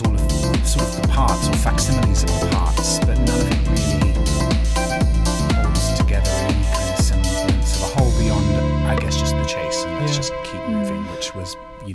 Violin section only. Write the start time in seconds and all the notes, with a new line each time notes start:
0.05 C4 E5
2.03 A4
3.02 D4 B4
4.02 C4
6.01 G3 A4 E5
7.00 D4 B4
7.98 E4 C5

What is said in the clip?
all of sort of the parts or facsimiles of the parts, but none of it really holds together in any kind of semblance of a whole beyond, I guess, just the chase and let's Yeah. just keep moving, which was, you